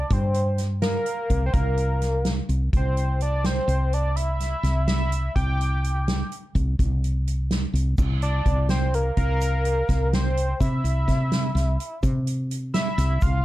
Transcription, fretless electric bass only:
0.10 0.96 G2 medium
1.30 1.51 C2 medium
1.54 2.39 C2 medium
2.49 2.70 C2 medium
2.73 3.59 C2 medium
3.68 4.54 C2 medium
4.63 5.28 C2 medium
5.36 6.21 C2 medium
6.55 6.76 C2 medium
6.79 7.64 C2 medium
7.74 7.95 C2 medium
7.98 8.41 C2 loud
8.46 9.10 C2 medium
9.17 9.81 C2 medium
9.89 10.53 C2 medium
10.60 10.82 C3 medium
10.84 11.05 C2 medium
11.08 11.50 C3 medium
11.55 11.76 C2 medium
12.03 12.88 C3 medium
12.98 13.19 C2 medium
13.22 13.45 C2 loud

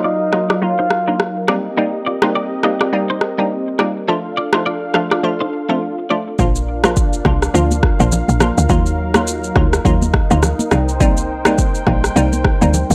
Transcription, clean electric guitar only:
0.04 0.16 F4 medium
0.04 0.16 D5 medium
0.33 0.45 F#4 medium
0.33 0.44 D#5 medium
0.50 0.58 F4 medium
0.50 0.58 D5 medium
0.79 0.87 D#4 medium
0.79 0.87 C5 medium
1.08 1.16 D4 medium
1.08 1.16 A#4 medium
1.49 1.60 G4 medium
1.49 1.60 D5 medium
1.78 1.89 D#4 medium
1.78 1.89 A#4 loud
2.06 2.18 F4 medium
2.06 2.18 D5 medium
2.23 2.32 D#4 medium
2.23 2.31 C5 medium
2.35 2.47 G4 medium
2.35 2.46 D5 medium
2.64 2.76 G4 medium
2.64 2.75 D#5 medium
2.81 2.89 F4 medium
2.81 2.89 D5 medium
3.10 3.18 D#4 medium
3.10 3.18 C5 medium
3.39 3.47 D4 medium
3.39 3.47 A#4 medium
3.80 3.91 F4 medium
3.80 3.91 D5 medium
4.08 4.20 D4 medium
4.08 4.20 A4 loud
4.37 4.49 F4 medium
4.37 4.48 D5 medium
4.54 4.63 D#4 medium
4.54 4.62 C5 medium
4.66 4.78 F4 medium
4.66 4.77 D5 medium
4.95 5.07 A4 medium
4.95 5.06 F5 medium
5.12 5.20 F4 medium
5.12 5.20 D5 medium
5.41 5.49 D#4 medium
5.41 5.49 C5 medium
5.70 5.78 C4 medium
5.70 5.77 A4 medium
6.10 6.22 F4 medium
6.10 6.22 D5 medium

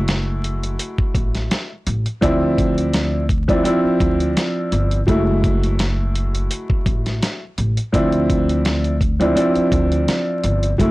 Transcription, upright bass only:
0.00 0.75 F#1 loud
0.99 muted upright bass stroke soft
1.15 1.47 A1 medium
1.87 2.04 A1 medium
2.22 3.61 D2 loud
3.85 muted upright bass stroke soft
4.00 4.33 D2 medium
4.72 5.05 G1 medium
5.08 6.47 F#1 loud
6.70 muted upright bass stroke soft
6.86 7.19 A1 medium
7.58 7.76 A1 medium
7.94 9.33 D2 loud
9.56 muted upright bass stroke soft
9.72 10.05 D2 medium
10.44 10.76 G1 medium
10.79 10.90 F#1 loud

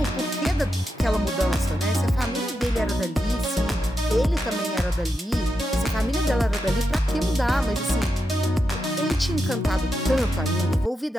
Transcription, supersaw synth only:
0.19 0.43 D#4 medium
0.19 0.42 D#5 medium
1.00 1.24 D#4 medium
1.00 1.23 D#5 loud
1.27 1.66 C#4 medium
1.27 1.65 C#5 medium
1.81 1.93 D#4 medium
1.81 1.93 D#5 medium
2.35 2.47 B3 medium
2.35 2.47 B4 medium
3.16 3.40 D#4 medium
3.16 3.39 D#5 loud
3.43 3.82 C#4 medium
3.43 3.81 C#5 medium
3.97 4.09 D#4 medium
3.97 4.09 D#5 medium
4.51 4.75 D#4 medium
4.51 4.74 D#5 medium
5.32 5.56 D#4 medium
5.32 5.55 D#5 loud
5.59 5.98 C#4 medium
5.59 5.98 C#5 medium
6.14 6.26 D#4 medium
6.14 6.25 D#5 medium
6.68 6.80 A#3 medium
6.68 6.79 A#4 medium
7.49 7.72 D#4 medium
7.49 7.72 D#5 loud
7.76 8.14 C#4 medium
7.76 8.14 C#5 medium
8.30 8.42 D#4 medium
8.30 8.41 D#5 medium
8.84 9.07 D#4 medium
8.84 9.07 D#5 medium
9.65 9.88 D#4 medium
9.65 9.88 D#5 loud
9.92 10.30 C#4 medium
9.92 10.30 C#5 medium
10.46 10.58 D#4 medium
10.46 10.58 D#5 medium

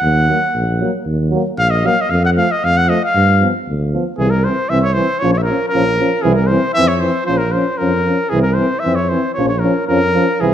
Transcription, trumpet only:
0.00 1.05 F#5 medium
1.59 1.72 F5 loud
1.71 1.87 D#5 medium
1.86 2.02 F5 loud
2.01 2.12 D#5 medium
2.10 2.24 F5 medium
2.25 2.30 F#5 medium
2.37 2.53 F5 medium
2.52 2.66 D#5 medium
2.64 2.79 F5 loud
2.77 2.91 F#5 loud
2.89 3.03 D#5 medium
3.04 3.52 F5 loud
4.18 4.32 G#4 medium
4.30 4.46 A#4 medium
4.44 4.71 C5 medium
4.69 4.81 E5 loud
4.81 4.95 C#5 medium
4.81 4.85 E5 medium
4.94 5.21 C5 medium
5.19 5.33 C#5 medium
5.34 5.39 C#5 medium
5.38 5.40 E5 medium
5.43 5.68 A#4 medium
5.69 6.24 A#4 loud
6.22 6.34 G#4 medium
6.35 6.48 A#4 medium
6.47 6.73 C5 medium
6.74 6.89 E5 loud
6.88 7.01 C#5 medium
7.00 7.26 C5 medium
7.26 7.39 C5 medium
7.38 7.54 A#4 medium
7.52 7.79 C5 medium
7.78 8.31 A#4 loud
8.29 8.42 G#4 medium
8.43 8.55 A#4 medium
8.54 8.81 C5 medium
8.79 8.97 E5 medium
8.95 9.11 C#5 medium
9.09 9.33 C5 medium
9.34 9.48 C#5 medium
9.49 9.61 C#5 medium
9.59 9.87 A#4 medium
9.88 10.42 A#4 loud
10.41 10.53 G#4 medium

